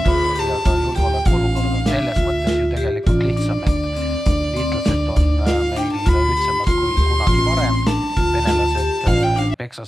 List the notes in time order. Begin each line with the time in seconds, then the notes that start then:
0.05 D2 F4 B5, kick, crash
0.35 G4 A5, closed hi-hat
0.65 D2 F4, kick, closed hi-hat
0.96 D2 G4 G5, snare, closed hi-hat
1.25 A1 F4 F5, kick, closed hi-hat
1.55 C4, closed hi-hat
1.86 D4 E5, snare, closed hi-hat
2.16 D2 F4, kick, closed hi-hat
2.47 F4, snare, closed hi-hat
2.77 G4, closed hi-hat
3.06 A1 F4 D5, kick, closed hi-hat
3.36 D4, closed hi-hat
3.66 D2 D4, kick, closed hi-hat
3.96 C4, closed hi-hat
4.26 D2 D4, kick, closed hi-hat
4.56 C4, closed hi-hat
4.86 D2 D4, snare, closed hi-hat
5.16 D2 D4, kick, closed hi-hat
5.46 F4 F5, snare, closed hi-hat
5.76 D4 G5, closed hi-hat
5.93 A5
6.06 D2 F4 B5, kick, closed hi-hat
6.37 G4, closed hi-hat
6.67 D2 F4 C6, kick, closed hi-hat
6.97 D2 G4, snare, closed hi-hat
7.26 A1 F4, kick, closed hi-hat
7.57 C4, closed hi-hat
7.87 D4 A5, snare, closed hi-hat
8.17 D2 F4, kick, snare, closed hi-hat
8.46 F4, snare, closed hi-hat
8.75 G4, closed hi-hat
9.06 A1 F4 F5, kick, closed hi-hat
9.23 G5
9.36 D4 F5, closed hi-hat